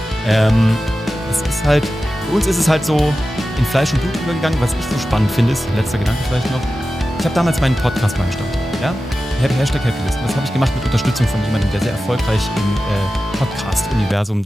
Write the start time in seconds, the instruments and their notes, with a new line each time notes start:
Already playing: picked electric bass A1, distorted electric guitar A2 E3 A3
0.09 picked electric bass A1, lead electric guitar A4, kick
0.29 picked electric bass G1, lead electric guitar C5, snare, open hi-hat
0.47 distorted electric guitar A2 E3 A3, kick
0.60 snare
0.68 picked electric bass A1, lead electric guitar C5, open hi-hat
0.87 picked electric bass A1, lead electric guitar C5, kick
1.06 picked electric bass A1, lead electric guitar B4, snare, open hi-hat
1.25 picked electric bass C2
1.42 picked electric bass A1, distorted electric guitar A2 E3 A3, kick, open hi-hat
1.48 lead electric guitar A4
1.64 picked electric bass A1, kick
1.83 picked electric bass G1, snare, open hi-hat
2.01 distorted electric guitar A2 E3 A3, kick
2.05 lead electric guitar F#4
2.21 picked electric bass A1, lead electric guitar E4, open hi-hat
2.41 picked electric bass A1, kick
2.60 picked electric bass A1, snare, open hi-hat
2.80 picked electric bass A1
2.96 picked electric bass B1, distorted electric guitar B2 F#3 B3, kick, crash
3.02 lead electric guitar D4
3.18 picked electric bass B1, lead electric guitar E4, kick
3.36 picked electric bass A1, lead electric guitar F#4, snare, open hi-hat
3.55 distorted electric guitar B2 F#3 B3, kick
3.61 lead electric guitar F#4
3.68 snare
3.75 picked electric bass B1, open hi-hat
3.95 picked electric bass B1, lead electric guitar G4, kick
4.14 picked electric bass B1, lead electric guitar F#4, snare, open hi-hat
4.33 picked electric bass F#2
4.52 picked electric bass E1, distorted electric guitar E2 B2 E3, lead electric guitar E4, kick, open hi-hat
4.72 picked electric bass E1, lead electric guitar F#4, kick
4.91 picked electric bass D2, snare, open hi-hat
5.10 distorted electric guitar E2 B2 E3, lead electric guitar E4, kick
5.29 picked electric bass E1, snare
5.49 picked electric bass E1
5.68 picked electric bass E1, mid tom
5.86 picked electric bass G1, floor tom
6.05 picked electric bass E1, distorted electric guitar E2 B2 E3, lead electric guitar E5, kick, crash
6.24 picked electric bass E1, lead electric guitar F#5, kick
6.43 picked electric bass D2, lead electric guitar G5, snare, open hi-hat
6.61 distorted electric guitar E2 B2 E3, kick
6.81 picked electric bass E1, lead electric guitar G5, open hi-hat
7.00 picked electric bass E1, lead electric guitar A5, kick
7.19 picked electric bass E1, lead electric guitar G5, snare, open hi-hat
7.38 picked electric bass G1, lead electric guitar F#5
7.56 picked electric bass E1, distorted electric guitar E2 B2 E3, lead electric guitar E5, kick, open hi-hat
7.77 picked electric bass E1, lead electric guitar F#5, kick
7.95 picked electric bass D2, snare, open hi-hat
8.13 distorted electric guitar E2 B2 E3, lead electric guitar E5, kick
8.26 snare
8.34 picked electric bass E1, open hi-hat
8.53 picked electric bass E1, kick
8.73 picked electric bass E1, snare, open hi-hat
8.91 picked electric bass C2
9.09 picked electric bass D2, distorted electric guitar D3 A3 D4, lead electric guitar D5, kick, crash
9.31 picked electric bass D2, kick
9.50 picked electric bass C2, lead electric guitar F#5, snare, open hi-hat
9.68 distorted electric guitar D3 A3 D4, lead electric guitar F#5, kick
9.88 picked electric bass D2, open hi-hat
10.07 picked electric bass D2, lead electric guitar G5, kick
10.25 picked electric bass D2, lead electric guitar F#5
10.29 snare, open hi-hat
10.44 picked electric bass F#2
10.63 picked electric bass D2, distorted electric guitar D3 A3, lead electric guitar D5, kick
10.67 distorted electric guitar D4, open hi-hat
10.82 picked electric bass D2, lead electric guitar E5, kick
11.04 picked electric bass C2, snare, open hi-hat
11.17 distorted electric guitar D4, lead electric guitar C5
11.21 distorted electric guitar D3 A3, lead electric guitar D5, kick
11.35 snare
11.43 picked electric bass D2, open hi-hat
11.62 picked electric bass D2, kick
11.81 picked electric bass D2, snare, open hi-hat
11.99 picked electric bass F#2
12.16 picked electric bass A1, distorted electric guitar A2 E3 A3, lead electric guitar B5, kick, crash
12.37 picked electric bass A1, lead electric guitar A5, kick
12.56 picked electric bass G1, lead electric guitar C6, snare, open hi-hat
12.76 distorted electric guitar A2 E3 A3, kick
12.95 picked electric bass A1, lead electric guitar C6, open hi-hat
13.15 picked electric bass A1, kick
13.33 picked electric bass A1, lead electric guitar B5, snare, open hi-hat
13.52 picked electric bass C2, lead electric guitar A5
13.71 picked electric bass A1, distorted electric guitar A2 E3 A3, kick, open hi-hat
13.91 picked electric bass A1, kick
14.05 lead electric guitar G5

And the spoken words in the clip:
Ähm, es ist halt, für uns ist es halt so in Fleisch und Blut übergegangen. Was ich so spannend finde, ist, letzter Gedanke vielleicht noch, ich habe damals meinen Podcast mal gestartet. Ja? Hashtag Happylist. Und das habe ich gemacht mit Unterstützung von jemandem, der sehr erfolgreich im äh, Podcast-Universum